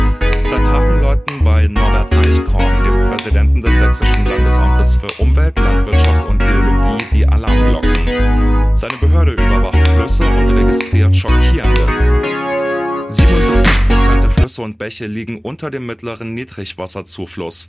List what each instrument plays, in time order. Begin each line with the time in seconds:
Already playing: analog synth bass G#1
0.21 analog synth bass F1, analog polysynth B3 D#4 G#4 B4
0.33 finger snap
0.45 analog polysynth B3 D#4 G#4 B4
0.57 analog synth bass G#1
1.28 finger snap
1.40 analog synth bass D#2
1.76 analog synth bass F#1, analog polysynth A#3 C#4 F#4 A#4
2.11 analog synth bass D#2, analog polysynth A#3 C#4 F#4 G#4
2.24 finger snap
2.47 analog synth bass F#1
2.59 analog polysynth A#3 C#4 F#4 A#4
3.19 finger snap
3.31 analog synth bass C#2
3.66 analog synth bass B1, analog polysynth B3 D#4 F#4 B4
4.02 analog synth bass G#1, analog polysynth B3 D#4 F#4 B4
4.14 finger snap
4.26 analog polysynth B3 D#4 F#4 B4
4.38 analog synth bass B1
5.09 finger snap
5.21 analog synth bass C#2
5.56 analog synth bass F#1, analog polysynth A#3 C#4 F#4 A#4
5.92 analog synth bass D#2, analog polysynth A#3 C#4 F#4 C#5
6.04 finger snap
6.28 analog synth bass F#1
6.40 analog polysynth A#3 C#4 F#4 A#4
7.00 finger snap
7.11 analog synth bass C#2
7.47 analog synth bass G#1, analog polysynth B3 D#4 G#4 B4
7.83 analog synth bass F1, analog polysynth B3 D#4 G#4 B4
7.95 finger snap
8.06 analog polysynth B3 D#4 G#4 B4
8.19 analog synth bass G#1
8.90 finger snap
9.02 analog synth bass D#2
9.38 analog synth bass F#1, analog polysynth A#3 C#4 F#4 A#4
9.73 analog synth bass D#2, analog polysynth A#3 C#4 F#4 A#4
9.85 finger snap
10.09 analog synth bass F#1
10.21 analog polysynth A#3 C#4 F#4 A#4
10.81 finger snap
10.92 analog synth bass F#2
11.28 analog synth bass B1, analog polysynth B3 D#4 F#4 B4
11.63 analog synth bass G#1, analog polysynth B3 D#4 F#4 B4
11.76 finger snap
11.87 analog polysynth B3 D#4 F#4 G#4
12.00 analog synth bass B1
12.23 analog polysynth C#4 F4 G#4 C#5
13.18 analog synth bass F#1, analog polysynth A#3 C#4 F#4 A#4 C#5, kick, closed hi-hat, crash
13.43 closed hi-hat
13.54 analog synth bass F#1, closed hi-hat
13.66 snare, clap, closed hi-hat
13.78 closed hi-hat
13.90 analog polysynth A#3 C#4 F#4 A#4 C#5, closed hi-hat
14.14 closed hi-hat
14.37 analog polysynth A#3 C#4 F#4 A#4 D#5, kick, closed hi-hat